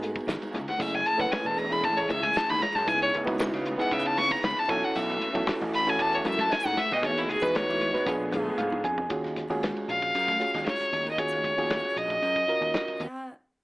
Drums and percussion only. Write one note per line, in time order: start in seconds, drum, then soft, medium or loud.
0.02 hi-hat pedal medium
0.02 muted conga soft
0.16 kick medium
0.16 ride medium
0.28 snare loud
0.28 hi-hat pedal medium
0.28 ride medium
0.28 high conga medium
0.42 ride medium
0.42 high conga medium
0.54 snare soft
0.54 hi-hat pedal medium
0.54 low conga medium
0.68 snare soft
0.68 ride medium
0.68 low conga medium
0.80 kick loud
0.80 hi-hat pedal medium
0.80 ride medium
0.80 muted conga soft
0.94 snare soft
0.94 ride medium
1.06 hi-hat pedal medium
1.20 kick medium
1.20 ride medium
1.32 snare loud
1.32 hi-hat pedal medium
1.32 ride medium
1.32 muted conga soft
1.32 high conga loud
1.46 snare soft
1.46 ride medium
1.58 hi-hat pedal medium
1.72 ride medium
1.84 kick medium
1.84 hi-hat pedal medium
1.84 ride medium
1.84 muted conga soft
1.98 ride medium
2.09 hi-hat pedal medium
2.09 muted conga soft
2.09 high conga medium
2.23 kick medium
2.23 ride medium
2.36 snare loud
2.36 hi-hat pedal medium
2.36 ride medium
2.50 ride medium
2.62 snare soft
2.62 hi-hat pedal medium
2.62 high conga medium
2.76 snare soft
2.76 ride medium
2.88 kick loud
2.88 hi-hat pedal medium
2.88 ride medium
2.88 muted conga soft
3.02 ride medium
3.14 hi-hat pedal medium
3.14 low conga medium
3.27 kick medium
3.27 ride medium
3.39 snare loud
3.39 hi-hat pedal medium
3.39 ride medium
3.39 muted conga soft
3.39 high conga loud
3.54 snare soft
3.54 ride medium
3.65 hi-hat pedal medium
3.79 snare soft
3.79 ride medium
3.91 kick medium
3.91 hi-hat pedal medium
3.91 ride medium
3.91 muted conga soft
4.06 ride medium
4.18 hi-hat pedal medium
4.18 muted conga soft
4.18 high conga medium
4.31 kick medium
4.31 ride medium
4.43 snare loud
4.43 hi-hat pedal medium
4.43 ride medium
4.43 high conga medium
4.57 ride medium
4.69 kick loud
4.69 snare soft
4.69 hi-hat pedal medium
4.83 snare soft
4.83 ride medium
4.95 hi-hat pedal medium
4.95 ride medium
4.95 muted conga soft
5.10 snare soft
5.10 ride medium
5.21 hi-hat pedal medium
5.35 kick medium
5.35 ride medium
5.47 snare loud
5.47 hi-hat pedal medium
5.47 ride medium
5.47 muted conga soft
5.47 high conga loud
5.61 snare soft
5.61 ride medium
5.73 hi-hat pedal medium
5.87 ride medium
5.99 kick medium
5.99 hi-hat pedal medium
5.99 ride medium
5.99 muted conga soft
6.13 ride medium
6.25 hi-hat pedal medium
6.25 muted conga soft
6.25 high conga medium
6.39 kick medium
6.39 ride medium
6.52 snare loud
6.52 hi-hat pedal medium
6.52 ride medium
6.66 ride medium
6.77 hi-hat pedal medium
6.77 high conga medium
6.91 snare soft
6.91 ride medium
7.03 kick loud
7.03 hi-hat pedal medium
7.03 ride medium
7.03 muted conga soft
7.17 ride medium
7.29 hi-hat pedal medium
7.29 low conga medium
7.43 kick medium
7.43 ride medium
7.55 snare loud
7.55 hi-hat pedal medium
7.55 ride medium
7.55 muted conga soft
7.55 high conga loud
7.68 snare soft
7.68 ride medium
7.81 hi-hat pedal medium
7.94 snare soft
7.94 ride medium
8.06 kick medium
8.06 snare medium
8.06 hi-hat pedal medium
8.06 muted conga soft
8.32 hi-hat pedal medium
8.32 high tom medium
8.32 muted conga soft
8.32 high conga medium
8.32 low conga medium
8.58 hi-hat pedal medium
8.58 mid tom medium
8.58 high conga medium
8.72 mid tom medium
8.84 floor tom medium
8.84 hi-hat pedal medium
8.98 floor tom medium
9.10 kick medium
9.10 hi-hat pedal medium
9.10 ride medium
9.10 muted conga soft
9.24 snare soft
9.24 ride soft
9.36 kick medium
9.36 snare soft
9.36 hi-hat pedal medium
9.36 high conga medium
9.50 ride medium
9.63 snare loud
9.63 hi-hat pedal medium
9.63 ride medium
9.63 high conga medium
9.77 ride medium
9.89 hi-hat pedal medium
9.89 muted conga soft
10.02 kick medium
10.02 ride medium
10.15 hi-hat pedal medium
10.15 ride medium
10.15 muted conga soft
10.28 kick medium
10.28 snare soft
10.28 ride soft
10.40 hi-hat pedal medium
10.40 muted conga soft
10.54 snare soft
10.54 ride medium
10.66 snare medium
10.66 hi-hat pedal medium
10.66 ride medium
10.66 high conga medium
10.80 ride medium
10.93 hi-hat pedal medium
11.07 ride medium
11.18 kick medium
11.18 hi-hat pedal medium
11.18 ride medium
11.18 muted conga soft
11.32 ride medium
11.44 kick medium
11.44 hi-hat pedal medium
11.58 ride medium
11.70 snare loud
11.70 hi-hat pedal medium
11.70 ride medium
11.70 high conga medium
11.84 ride medium
11.96 hi-hat pedal medium
11.96 muted conga soft
12.10 kick medium
12.10 ride medium
12.22 hi-hat pedal medium
12.22 ride medium
12.22 muted conga soft
12.36 kick medium
12.36 ride soft
12.48 hi-hat pedal medium
12.48 muted conga soft
12.62 ride medium
12.74 snare loud
12.74 hi-hat pedal medium
12.74 ride medium
12.74 high conga medium
12.88 ride medium
13.00 hi-hat pedal medium